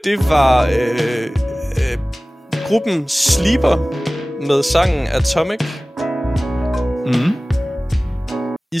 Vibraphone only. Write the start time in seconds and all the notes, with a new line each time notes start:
0.46 D#5
0.60 B4
1.38 C#5
2.53 C#5
3.30 B4
3.92 G#4
4.07 A#4
4.46 B4
5.23 C#5
6.62 D#5
6.76 B4
7.53 C#5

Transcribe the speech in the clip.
det var øh, øh, gruppen Sleeper med sangen Atomic. Mm. I